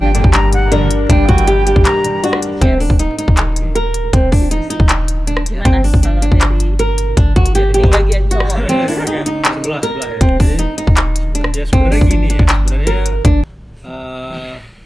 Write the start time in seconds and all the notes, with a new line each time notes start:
Already playing: G1 G2 G3 D4 A#4 G5
0.15 A#1 G2 D3 G3 D4, closed hi-hat
0.24 G1, kick
0.33 G2 A#5, clap, closed hi-hat
0.53 G2 F#5, closed hi-hat
0.72 A#1 G2 D3 D4 A#4, closed hi-hat
0.91 closed hi-hat
1.10 G1 G2 D4 G5, kick, closed hi-hat
1.28 G1 G2 F#4, kick, closed hi-hat, open hi-hat
1.38 closed hi-hat
1.47 G2 G4, closed hi-hat
1.67 G3 G4, closed hi-hat
1.76 G1, kick
1.85 G2 A#5, clap, closed hi-hat
2.04 G2, closed hi-hat
2.23 D4 F#4, closed hi-hat
2.33 cross-stick
2.42 closed hi-hat
2.61 D#1 C4, kick, closed hi-hat
2.80 D4, open hi-hat
2.90 D#1, kick
2.99 D#4, closed hi-hat
3.18 D#4, closed hi-hat
3.28 D#1, kick
3.37 clap, closed hi-hat
3.56 closed hi-hat
3.75 A#4, closed hi-hat
3.94 closed hi-hat
4.13 D#1 C4, kick, closed hi-hat
4.32 D#1 D4, kick, open hi-hat
4.51 D#4, closed hi-hat
4.70 D#4, closed hi-hat
4.80 D#1, kick
4.89 clap, closed hi-hat
5.08 closed hi-hat
5.27 D4, closed hi-hat
5.37 cross-stick
5.46 closed hi-hat
5.65 G1 C4, kick, closed hi-hat
5.84 D4, open hi-hat
5.94 G1, kick
6.03 D4, closed hi-hat
6.22 D4, closed hi-hat
6.32 G1, kick
6.41 clap, closed hi-hat
6.60 closed hi-hat
6.79 A#4, closed hi-hat
6.98 closed hi-hat
7.17 G1 D4, kick, closed hi-hat
7.36 G1 F#4, kick, closed hi-hat, open hi-hat
7.46 closed hi-hat
7.55 G4, closed hi-hat
7.74 G4, closed hi-hat
7.84 G1, kick
7.93 clap, closed hi-hat
8.12 closed hi-hat
8.31 F#4, closed hi-hat
8.40 cross-stick
8.50 closed hi-hat
8.69 C4, closed hi-hat
8.88 D4, open hi-hat
9.07 D#4, closed hi-hat
9.26 D#4, closed hi-hat
9.45 clap, closed hi-hat
9.64 closed hi-hat
9.83 A#4, closed hi-hat
10.02 closed hi-hat
10.21 D#1 C4, kick, closed hi-hat
10.40 D#1 D4, kick, open hi-hat
10.59 D#4, closed hi-hat
10.78 D#4, closed hi-hat
10.87 D#1, kick
10.97 clap, closed hi-hat
11.16 closed hi-hat
11.35 D4, closed hi-hat
11.44 cross-stick
11.54 closed hi-hat
11.73 G1 C4, kick, closed hi-hat
11.92 D4, open hi-hat
12.01 G1, kick
12.11 D4, closed hi-hat
12.30 D4, closed hi-hat
12.39 G1, kick
12.49 clap, closed hi-hat
12.68 closed hi-hat
12.87 A#4, closed hi-hat
13.06 closed hi-hat
13.25 G1 D4, kick, closed hi-hat